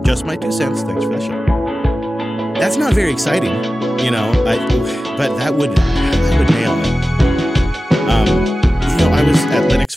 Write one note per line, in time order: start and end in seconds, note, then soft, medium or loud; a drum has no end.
0.00 0.37 A3 medium
0.00 0.37 C#4 medium
0.00 0.37 E4 medium
0.00 0.38 C#5 medium
0.00 0.37 G#5 medium
0.05 2.53 A2 medium
0.05 0.32 B3 loud
0.05 0.33 C#4 medium
0.05 2.53 C#4 medium
0.05 0.33 G#4 loud
0.05 0.33 A4 loud
0.05 2.53 B4 medium
0.05 kick loud
0.05 closed hi-hat medium
0.25 closed hi-hat medium
0.41 0.91 A3 medium
0.41 0.91 C#4 medium
0.41 0.91 E4 medium
0.41 0.92 B4 medium
0.41 0.91 G#5 medium
0.41 closed hi-hat loud
0.59 0.77 B3 medium
0.59 0.77 C#4 medium
0.59 0.77 G#4 medium
0.59 0.77 A4 medium
0.59 closed hi-hat medium
0.77 closed hi-hat medium
0.95 1.14 A3 medium
0.95 1.14 C#4 medium
0.95 1.14 E4 medium
0.95 1.14 G#4 medium
0.95 1.15 B4 medium
0.95 muted clean electric guitar stroke soft
0.95 closed hi-hat medium
1.13 closed hi-hat medium
1.30 1.48 B3 medium
1.30 1.48 C#4 medium
1.30 1.48 G#4 medium
1.30 1.48 A4 medium
1.30 closed hi-hat medium
1.48 1.80 A3 medium
1.48 1.81 C#4 medium
1.48 1.81 E4 medium
1.48 1.81 B4 medium
1.48 1.81 G#5 medium
1.48 kick loud
1.48 closed hi-hat medium
1.66 1.84 B3 loud
1.66 1.84 C#4 medium
1.66 1.84 G#4 medium
1.66 1.84 A4 loud
1.66 closed hi-hat soft
1.83 2.34 A3 medium
1.83 2.34 C#4 medium
1.83 2.34 E4 medium
1.83 2.34 B4 loud
1.83 2.34 G#5 medium
1.83 kick medium
1.83 closed hi-hat medium
2.02 muted clean electric guitar stroke soft
2.02 closed hi-hat soft
2.19 2.53 B3 medium
2.19 2.54 C#4 medium
2.19 2.55 G#4 medium
2.19 2.54 A4 medium
2.19 closed hi-hat medium
2.38 2.51 A3 medium
2.38 2.51 C#4 medium
2.38 2.51 E4 medium
2.38 2.52 G#4 medium
2.38 2.52 B4 medium
2.38 closed hi-hat medium
2.55 5.74 B2 medium
2.55 3.23 A3 medium
2.55 5.74 A3 medium
2.55 3.27 B3 medium
2.55 3.27 C#4 medium
2.55 3.23 C#4 medium
2.55 3.23 E4 medium
2.55 5.74 E4 medium
2.55 3.27 E4 medium
2.55 3.23 F#4 medium
2.55 3.27 A4 medium
2.55 5.74 C#5 medium
2.55 3.23 C#5 medium
2.55 closed hi-hat medium
2.73 closed hi-hat soft
2.91 kick loud
2.91 closed hi-hat medium
3.10 closed hi-hat medium
3.26 3.76 A3 medium
3.26 3.77 C#4 medium
3.26 3.77 E4 medium
3.26 3.77 F#4 medium
3.26 3.77 B4 medium
3.26 closed hi-hat medium
3.45 3.62 B3 medium
3.45 3.63 C#4 medium
3.45 3.63 E4 medium
3.45 3.63 A4 medium
3.45 closed hi-hat medium
3.63 closed hi-hat medium
3.80 4.00 A3 medium
3.80 4.00 C#4 medium
3.80 4.00 E4 medium
3.80 4.00 F#4 medium
3.80 4.00 B4 medium
3.80 muted clean electric guitar stroke soft
3.80 closed hi-hat soft
3.98 closed hi-hat loud
4.16 4.34 B3 medium
4.16 4.34 C#4 medium
4.16 4.34 E4 medium
4.16 4.34 A4 medium
4.16 closed hi-hat soft
4.33 4.66 A3 medium
4.33 4.66 C#4 medium
4.33 4.66 E4 medium
4.33 4.67 F#4 medium
4.33 4.67 B4 medium
4.33 kick loud
4.33 closed hi-hat medium
4.52 4.69 B3 loud
4.52 4.70 C#4 medium
4.52 4.70 E4 medium
4.52 4.70 A4 loud
4.52 closed hi-hat medium
4.69 5.19 A3 medium
4.69 5.20 C#4 medium
4.69 5.20 E4 medium
4.69 5.20 F#4 medium
4.69 5.20 B4 loud
4.69 kick medium
4.69 closed hi-hat medium
4.88 muted clean electric guitar stroke soft
4.88 closed hi-hat medium
5.05 5.41 B3 medium
5.05 5.41 C#4 medium
5.05 5.41 E4 medium
5.05 5.41 A4 medium
5.05 closed hi-hat medium
5.23 5.37 A3 medium
5.23 5.37 C#4 medium
5.23 5.37 E4 medium
5.23 5.37 F#4 medium
5.23 5.38 B4 medium
5.23 closed hi-hat medium
5.41 6.08 C#4 medium
5.41 6.09 E4 medium
5.41 6.09 F#4 medium
5.41 6.09 C#5 medium
5.41 closed hi-hat medium
5.60 closed hi-hat soft
5.76 6.07 E1 loud
5.76 9.85 G#4 medium
5.76 9.85 F#5 medium
5.76 8.60 C#6 medium
5.76 muted clean electric guitar stroke loud
5.76 kick loud
5.76 closed hi-hat medium
5.76 crash loud
5.95 6.13 C#4 medium
5.95 6.13 E4 medium
5.95 6.13 F#4 medium
5.95 6.13 G#4 medium
5.95 closed hi-hat medium
6.12 6.33 E1 loud
6.12 6.62 G#3 medium
6.12 6.62 C#4 medium
6.12 6.63 E4 medium
6.12 6.63 F#4 medium
6.12 6.63 B4 medium
6.12 closed hi-hat loud
6.31 6.46 C#2 loud
6.31 6.75 C#4 medium
6.31 6.76 E4 medium
6.31 6.76 F#4 medium
6.31 6.76 G#4 medium
6.31 closed hi-hat medium
6.48 snare loud
6.48 closed hi-hat medium
6.66 6.85 G#3 medium
6.66 6.85 C#4 medium
6.66 6.86 E4 medium
6.66 6.86 F#4 medium
6.66 6.86 B4 loud
6.66 closed hi-hat medium
6.84 7.34 E1 medium
6.84 closed hi-hat loud
7.02 closed hi-hat medium
7.19 7.52 G#3 medium
7.19 7.65 C#4 medium
7.19 7.52 C#4 medium
7.19 7.52 E4 medium
7.19 7.65 E4 medium
7.19 7.65 F#4 medium
7.19 7.52 F#4 medium
7.19 7.65 G#4 medium
7.19 7.53 B4 loud
7.19 kick loud
7.19 closed hi-hat medium
7.38 snare soft
7.38 closed hi-hat medium
7.55 7.71 E1 medium
7.55 kick medium
7.55 closed hi-hat loud
7.74 closed hi-hat medium
7.90 8.21 G#3 loud
7.90 8.22 C#4 medium
7.90 8.22 E4 medium
7.90 8.22 F#4 medium
7.90 8.22 B4 loud
7.90 snare loud
7.90 closed hi-hat medium
8.10 8.24 G#1 medium
8.10 closed hi-hat medium
8.26 8.43 E1 medium
8.26 8.47 G#3 medium
8.26 8.47 C#4 medium
8.26 8.47 E4 medium
8.26 8.47 F#4 medium
8.26 8.47 B4 loud
8.26 closed hi-hat loud
8.46 closed hi-hat medium
8.62 8.93 E1 loud
8.62 9.85 B5 loud
8.62 muted clean electric guitar stroke loud
8.62 kick loud
8.62 closed hi-hat medium
8.81 8.98 C#4 medium
8.81 8.98 E4 medium
8.81 8.99 F#4 medium
8.81 8.99 G#4 medium
8.81 closed hi-hat medium
8.98 9.19 E1 loud
8.98 9.48 G#3 medium
8.98 9.48 C#4 medium
8.98 9.48 E4 medium
8.98 9.49 F#4 medium
8.98 9.49 B4 medium
8.98 closed hi-hat loud
9.16 9.31 C#2 loud
9.16 9.61 C#4 medium
9.16 9.61 E4 medium
9.16 9.61 F#4 medium
9.16 9.62 G#4 medium
9.16 closed hi-hat medium
9.34 snare loud
9.34 closed hi-hat medium
9.52 9.71 G#3 medium
9.52 9.71 C#4 medium
9.52 9.71 E4 medium
9.52 9.72 F#4 medium
9.52 9.72 B4 loud
9.52 closed hi-hat medium
9.70 9.85 E1 medium
9.70 closed hi-hat loud